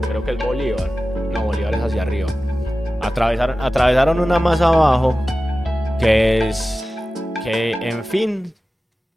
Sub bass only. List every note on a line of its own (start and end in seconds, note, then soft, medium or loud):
0.00 0.19 C#2 medium
0.23 0.75 F#1 medium
0.78 1.37 F#1 loud
1.35 2.62 C#2 loud
2.66 2.99 A1 loud
3.03 3.75 F#1 loud
3.78 4.37 F#1 loud
4.35 5.62 C#2 loud
5.65 6.19 C#2 medium
6.23 6.75 F#1 medium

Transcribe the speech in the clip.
Creo que es Bolívar. No, Bolívar es hacia arriba. Atravesaron, atravesaron una más abajo, que es que, en fin,